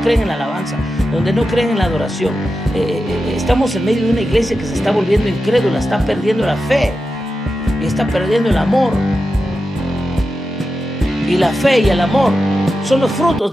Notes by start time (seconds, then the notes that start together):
Already playing: D2 D3 A3 D4
0.16 kick, floor tom, shaker
0.57 shaker
0.79 floor tom, shaker
0.99 D2, kick, snare, shaker
1.20 mid tom
1.41 A1 D3 A3 D4, floor tom, shaker
1.82 G1 G2 D3 G3, kick, floor tom, shaker
2.25 G2, shaker
2.45 floor tom, shaker
2.66 D2, kick, snare, shaker
3.06 F1 F2 C3 F3, shaker
3.49 kick, floor tom, shaker
3.72 shaker
3.92 shaker
4.12 floor tom, shaker
4.32 F1, kick, snare, shaker
4.54 mid tom
4.75 F2 G2 C3 F3, floor tom, shaker
5.16 C2 C3 G3, kick, floor tom, shaker
5.20 C4
5.58 C3, shaker
5.79 floor tom, shaker
6.00 G2, kick, snare, shaker
6.41 D2 D3 A3 D4, shaker
6.83 kick, floor tom, shaker
7.06 shaker
7.26 shaker
7.46 floor tom, shaker
7.67 D2, kick, snare, shaker
7.88 mid tom
8.08 D2 D3 A3 D4, floor tom, shaker
8.50 G1 G2 D3, kick, floor tom, shaker
8.55 G3
8.72 shaker
8.93 G2, floor tom, shaker
9.13 floor tom, shaker
9.34 E1, kick, shaker
9.55 shaker
9.76 F1 F2 C3 F3, shaker
9.97 shaker
10.17 kick, snare, shaker
10.60 snare, shaker
10.80 shaker
11.01 D2 D3 A3, kick, snare, shaker
11.06 D4
11.22 snare, shaker
11.42 D2, snare, shaker
11.64 snare
11.84 G1 G2 D3 G3 G4 A4 A#4 D5, kick, crash, shaker
12.25 G2, ride, shaker
12.47 D3 G3
12.67 G2 D3 G3, snare, ride, shaker
12.88 D3 G3
13.08 G2 D3 G3, ride, shaker
13.30 D2, muted distorted electric guitar stroke, shaker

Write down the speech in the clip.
creen en la alabanza, donde no creen en la adoración. Eh, eh, estamos en medio de una iglesia que se está volviendo incrédula, está perdiendo la fe y está perdiendo el amor. Y la fe y el amor son los frutos